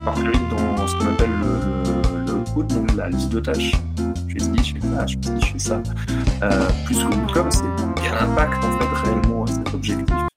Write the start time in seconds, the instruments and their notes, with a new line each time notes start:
Already playing: fingered electric bass D2, tenor saxophone E4
0.15 clean electric guitar A3 C4 F4, tenor saxophone F4, closed hi-hat
0.34 fingered electric bass E2, kick, cross-stick, closed hi-hat
0.57 clean electric guitar A3 C4 F4, closed hi-hat
0.77 fingered electric bass F2, tenor saxophone G4, closed hi-hat
1.00 clean electric guitar A3 C4 E4, tenor saxophone A4, closed hi-hat
1.19 fingered electric bass E2, tenor saxophone F4, kick, cross-stick, closed hi-hat
1.42 fingered electric bass A#1, clean electric guitar A3 C4 E4, tenor saxophone C4, open hi-hat
1.62 fingered electric bass C2, closed hi-hat
1.85 clean electric guitar G3 A#3 F4, closed hi-hat
2.04 fingered electric bass A#1, kick, cross-stick, closed hi-hat
2.27 clean electric guitar G3 A#3 F4, closed hi-hat
2.46 fingered electric bass A1, closed hi-hat
2.70 clean electric guitar G3 C4 E4, closed hi-hat
2.88 fingered electric bass G1, kick, cross-stick, closed hi-hat
3.12 fingered electric bass C2, clean electric guitar G3 C4 E4, open hi-hat
3.31 fingered electric bass D2, closed hi-hat
3.54 clean electric guitar A3 C4 F4, closed hi-hat
3.73 fingered electric bass E2, kick, cross-stick, closed hi-hat
3.97 clean electric guitar A3 C4 F4, closed hi-hat
4.15 fingered electric bass F2, closed hi-hat
4.39 fingered electric bass E2, clean electric guitar A3 C4 E4, closed hi-hat
4.58 fingered electric bass D2, kick, cross-stick, closed hi-hat
4.81 fingered electric bass A#1, clean electric guitar A3 C4 E4, open hi-hat
5.00 fingered electric bass C2, closed hi-hat
5.23 clean electric guitar G3 A#3 F4, closed hi-hat
5.42 fingered electric bass G1, kick, cross-stick, closed hi-hat
5.65 clean electric guitar G3 A#3 F4, closed hi-hat
5.84 fingered electric bass A1, closed hi-hat
6.07 fingered electric bass A#1, clean electric guitar G3 C4 E4, closed hi-hat
6.27 fingered electric bass C2, kick, snare
6.50 fingered electric bass C2, clean electric guitar G3 C4 E4, snare
6.60 snare
6.69 fingered electric bass D2, kick, crash
6.93 clean electric guitar A3 C4 F4, trombone A#3, closed hi-hat
7.12 fingered electric bass C2, trombone A3, cross-stick
7.27 trombone G3
7.35 fingered electric bass D2, clean electric guitar A3 C4 F4, closed hi-hat
7.41 trombone A3
7.54 fingered electric bass F2, trombone G3, kick
7.77 clean electric guitar A3 C4 E4, closed hi-hat
7.83 trombone F3
7.96 fingered electric bass E2, trombone F3, cross-stick
8.10 trombone A3 A#3
8.19 fingered electric bass A#1, clean electric guitar A3 C4 E4, open hi-hat
8.27 trombone A#3
8.38 fingered electric bass C2, trombone C4, kick, hi-hat pedal
8.62 clean electric guitar G3 A#3 F4, closed hi-hat
8.80 fingered electric bass D2, cross-stick
9.03 fingered electric bass C2, clean electric guitar G3 A#3 F4, closed hi-hat
9.24 fingered electric bass A1, kick
9.47 clean electric guitar G3 C4 E4, closed hi-hat
9.66 fingered electric bass G1, cross-stick
9.88 clean electric guitar G3 C4 E4, closed hi-hat
10.08 fingered electric bass D2, trombone F4, kick